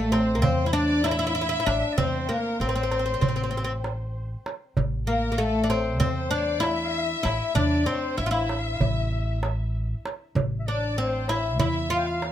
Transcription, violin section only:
Already playing: A4
0.13 C5
0.44 C5
0.75 D5
1.06 E5
1.99 C5
2.29 A#4
2.61 C5
5.08 A#4
5.39 A4
5.70 C5
6.02 C5
6.34 D5
6.64 E5
7.58 D5
7.88 C5
8.20 E5
8.33 E5
10.68 D5
10.98 C5
11.30 E5
11.60 E5
11.92 F5

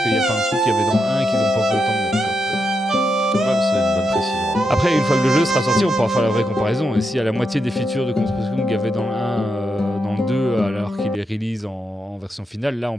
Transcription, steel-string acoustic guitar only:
Already playing: D3 C4 F4
0.11 C4
0.52 F4
0.93 A2 G3
1.33 C4
1.73 G4
2.12 A2
2.53 G3
2.94 C4
3.34 A2 G3
3.75 C4
4.15 G4
4.55 A2
4.96 G3
5.36 C4
5.75 A2 G3
6.16 C4
6.57 G4
6.95 A2
7.35 G3
7.76 C4
8.16 A2 G3
8.58 C4
8.98 G4
9.37 A2
9.78 G3
10.19 C4
10.57 A2 G3
10.98 C4

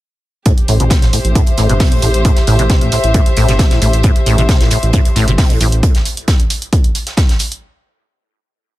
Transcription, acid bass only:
0.46 A2
0.68 A2
0.80 B2
0.91 C3
1.02 A2
1.13 A2
1.35 A2
1.58 A2
1.70 B2
1.80 C3
1.92 A2
2.03 A2
2.25 A2
2.48 A2
2.59 B2
2.70 C3
2.82 A2
2.92 A2
3.15 A2
3.37 A2
3.49 B2
3.59 C3
3.71 A2
3.82 A2
4.04 A2
4.26 A2
4.38 B2
4.49 C3
4.61 A2
4.71 A2
4.93 A2
5.16 A2
5.28 B2
5.38 C3
5.50 A2
5.61 A2

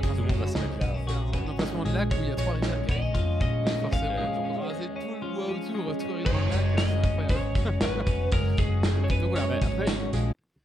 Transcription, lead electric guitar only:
Already playing: G#4
0.32 F#4
2.11 C#5
2.38 C#5
2.91 D#5
3.42 D#5
3.93 F5
6.26 C#5
6.77 D#5
7.30 C#5
7.82 B4
8.33 A#4
8.59 G#4
9.04 C#5
9.11 B4
9.36 C#5

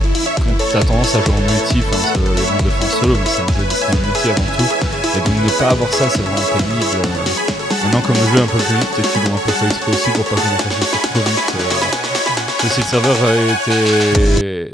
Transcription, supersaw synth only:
0.04 E4
0.15 E4
0.26 C#5 E5
0.37 E4
0.48 E4
0.59 A4 C#5
1.70 C#5 E5
1.81 A4
1.93 A4
2.03 A4 F#5
2.15 A4
2.26 A4
2.37 C#5 E5
3.48 E5 G#5
3.59 B4
3.70 B4
3.81 E5 G#5
3.93 B4
4.04 B4
4.15 E5 G#5
5.26 E5 G#5
5.37 B4
5.48 B4
5.60 D#5 F#5
5.71 B4
5.82 B4
5.93 C#5 E5
7.04 F#5 A5
7.15 C#5
7.27 C#5
7.37 G#5 B5
7.49 C#5
7.60 C#5
7.71 F#5 A5
7.93 F#5 A5
8.04 C#5
8.15 C#5
8.26 G#5 B5
8.38 C#5
8.49 C#5
8.60 F#5 A5
8.82 F#5 A5
8.93 C#5
9.04 C#5
9.15 G#5 B5
9.26 C#5
9.37 C#5
9.48 F#5 A5
9.70 F#5 A5
9.82 C#5
9.93 C#5
10.04 G#5 B5
10.15 C#5
10.26 C#5
10.37 F#5 A5
10.59 F#5 G#5
10.70 C#5
10.81 C#5
10.93 G#5 B5
11.04 F#5 G#5
11.15 C#5
11.26 C#5
11.37 G#5 B5
11.48 F#5 G#5
11.59 C#5
11.70 C#5
11.81 G#5 B5
11.92 F#5 G#5
12.04 C#5
12.15 C#5
12.26 G#5 B5
12.37 F#5 G#5
12.48 C#5
12.59 F#5 G#5
12.70 C#5
12.81 F#5 G#5
12.92 C#5
13.04 F#5 G#5
13.15 C#5
13.26 F#5 G#5
13.37 C#5
13.48 F#5 G#5
13.59 C#5
13.70 F#5 G#5
13.81 C#5
13.92 F#5 G#5
14.03 C#5
14.14 A4 C#5
14.26 E4
14.37 E4

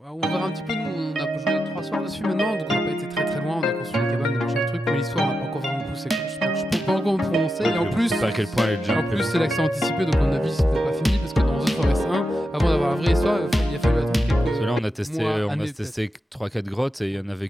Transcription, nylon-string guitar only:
0.23 D#3
0.85 C#4
1.77 G4
2.39 C#4 G4 A#4
2.70 F3
3.32 D#4
3.94 A#2
4.25 F4
4.87 C#4 F4 A#4
5.18 D#3
5.80 C#4
6.72 G4
7.34 C#4 G4 A#4
7.65 F3
8.27 D#4
8.89 A#2
9.20 F4
9.82 C#4 F4 A#4
10.12 D#3
10.43 G4
10.74 C#4 G4 A#4
11.36 A#3
11.98 C#4 G4 A#4
12.60 F3
12.91 F4
13.22 D#4 F4 C5
13.84 A#2
14.46 C#4 F4 A#4

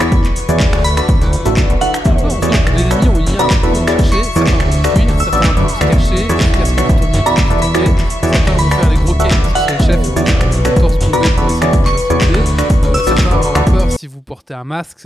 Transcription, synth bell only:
0.84 B5
0.97 B5
1.81 F#5
3.39 B5
4.12 C#6
5.20 E6
7.26 B5
7.62 B5
8.59 B5
8.72 B5
9.55 F#5
11.13 B5
11.86 C#6
12.94 E6

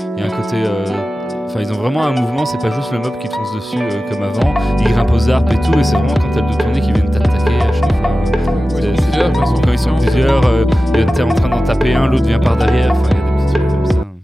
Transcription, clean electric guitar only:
Already playing: F#3 E4 A4
0.24 F#3 E4
0.32 A4
0.90 B3 A4
0.98 D5
1.99 B3 A4
2.07 D5
2.64 B3 A4
2.72 D5
3.73 B3 A4
3.80 D5
4.38 G3 F#4
4.46 B4
5.47 G3 F#4
5.55 B4
6.12 G3 F#4
6.20 B4
7.21 G3
7.25 F#4 B4
7.86 E3
7.90 D4
7.94 G4
8.94 E3 D4
9.02 G4
9.59 E3
9.63 D4
9.67 G4
10.69 E3 D4
10.76 G4
11.34 F#3
11.38 E4 A4
12.42 F#3
12.46 E4 A4
13.07 F#3
13.11 E4 A4

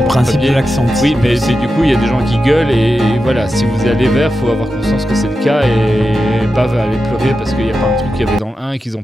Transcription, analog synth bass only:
Already playing: F1
0.62 F1
1.14 A#1
1.81 A#1
2.20 A#1
2.72 A#1
3.25 D#2
3.51 G#1
3.91 G#1
4.03 G#1
4.83 G#1
5.62 A#1
6.01 A#1
6.41 A#1
6.93 A#1
7.46 C2
7.73 F1
8.13 F1
8.26 F1

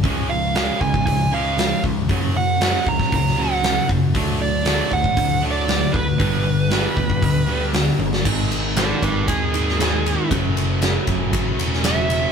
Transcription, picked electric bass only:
0.04 C#2
0.81 C#2
0.94 G#1
1.07 C#2
1.84 C#2
2.10 F#2
2.86 C#2
3.00 F#3
3.13 C#2
3.89 F#2
4.15 D2
4.92 D2
5.04 A1
5.17 D2
5.94 D2
6.20 G1
6.97 D2
7.10 G2
7.23 D2
7.99 G1
8.26 G#1
9.03 G#1
9.28 D#2
10.31 F#1
11.07 F#1
11.33 A1
11.59 E1

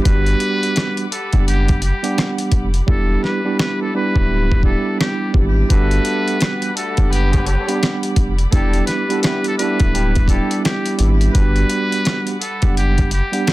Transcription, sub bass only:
0.06 G1
1.33 F#1
2.52 F1
2.88 E1
4.16 D1
5.34 G#1
5.70 G1
6.98 F#1
8.17 F1
8.53 E1
9.80 D1
11.00 G#1
11.35 G1
12.63 F#1

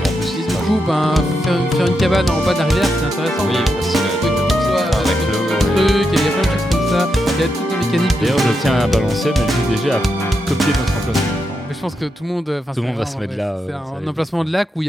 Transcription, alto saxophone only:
Already playing: A4
0.62 G4
0.90 F#4
1.73 A#4
2.01 C5
2.29 D5
2.72 A#4
3.12 G4
3.67 A4
3.95 A#4
4.23 D5
4.50 D#5
4.86 B4
4.93 C5
5.61 G#4
6.18 A4
6.46 C#5
6.73 D5
7.16 A#4
7.56 G4
8.40 G4
8.61 A#4
8.67 B4
9.23 D5
9.50 F4
9.93 G4
11.17 D4

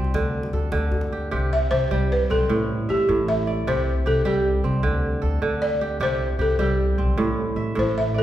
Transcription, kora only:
Already playing: C3 G3 C4 G4
0.14 D3
0.53 A4
0.72 D3
1.12 G4
1.31 C3 G4
1.71 G4
1.91 G3 G4
2.30 C4
2.49 A2
2.89 E5
3.09 A2
3.47 D5
3.67 C3 G4
4.06 G4
4.25 G3 G4
4.64 C4
4.83 D3
5.22 A4
5.42 D3
5.81 G4
6.00 C3 G4
6.39 G4
6.59 G3 G4
6.98 C4
7.18 A2
7.56 E5
7.75 A2
8.14 D5

